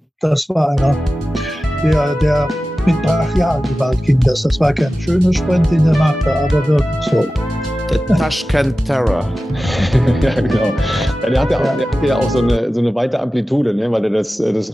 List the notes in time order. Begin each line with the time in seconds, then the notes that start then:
0.77 E1 E3 B3 D4 E4 G#4, kick, closed hi-hat
0.92 closed hi-hat
1.06 kick, closed hi-hat
1.21 G#1, closed hi-hat
1.35 D5, snare
1.50 closed hi-hat
1.64 F#1 E5, kick, closed hi-hat
1.78 closed hi-hat
1.92 B4, kick, closed hi-hat
2.07 closed hi-hat
2.21 G#1 B4, kick, closed hi-hat
2.35 closed hi-hat
2.50 snare
2.64 closed hi-hat
2.77 A1 A2 A3 C#4 E4 G#4, kick, closed hi-hat
2.93 closed hi-hat
3.06 A1, closed hi-hat
3.22 closed hi-hat
3.36 kick, closed hi-hat
3.50 B1, closed hi-hat
3.64 snare
3.79 closed hi-hat
3.93 A1, kick, closed hi-hat
4.07 closed hi-hat
4.22 A2, kick, closed hi-hat
4.36 closed hi-hat
4.50 kick, closed hi-hat
4.64 A1, closed hi-hat
4.78 snare
4.93 A1, closed hi-hat
5.07 E1, closed hi-hat
5.21 F#1, closed hi-hat
5.35 E1 E3 B3 D4 E4 G#4, kick, closed hi-hat
5.50 closed hi-hat
5.64 kick, closed hi-hat
5.79 G#1, closed hi-hat
5.92 D5, snare
6.07 closed hi-hat
6.21 F#1 E5, kick, closed hi-hat
6.36 closed hi-hat
6.50 B4, kick, closed hi-hat
6.64 closed hi-hat
6.78 G#1 E5, kick, closed hi-hat
6.93 closed hi-hat
7.07 snare
7.21 closed hi-hat
7.35 A1 A2 A3 C4 E4 A4 C5, kick, closed hi-hat
7.50 closed hi-hat
7.64 A1, closed hi-hat
7.79 closed hi-hat
7.93 kick, closed hi-hat
8.07 B1 B4, closed hi-hat
8.21 snare
8.35 closed hi-hat
8.50 A1, kick, closed hi-hat
8.64 closed hi-hat
8.78 A2, kick, closed hi-hat
8.92 closed hi-hat
9.07 B3 C4 E4 A4, kick, closed hi-hat
9.21 A1, closed hi-hat
9.35 snare
9.50 A1, high tom
9.64 E1, mid tom
9.78 F#1, floor tom
9.92 E1 E3 B3 D4 E4 G#4, kick, closed hi-hat
10.07 closed hi-hat
10.22 kick, closed hi-hat
10.36 G#1, closed hi-hat
10.50 D5, snare
10.64 closed hi-hat
10.78 F#1 E5, kick, closed hi-hat
10.93 closed hi-hat
11.07 B4, kick, closed hi-hat
11.21 closed hi-hat
11.35 G#1 B4, kick, closed hi-hat
11.50 closed hi-hat
11.64 snare
11.78 closed hi-hat
11.91 A1 A2 A3 C#4 E4 F#4 G#4, kick, closed hi-hat
12.00 G#4
12.07 closed hi-hat
12.21 A1, closed hi-hat
12.36 closed hi-hat
12.50 kick, closed hi-hat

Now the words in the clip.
das war einer, der, der mit Brachialgewalt ging das. Das war kein schöner Sprint, den er machte, aber wirkungsvoll. Der Tashkent Terror. ja, genau. Ja, der, hatte, ja. der hatte ja auch so eine, so eine weite Amplitude, ne, weil er das, das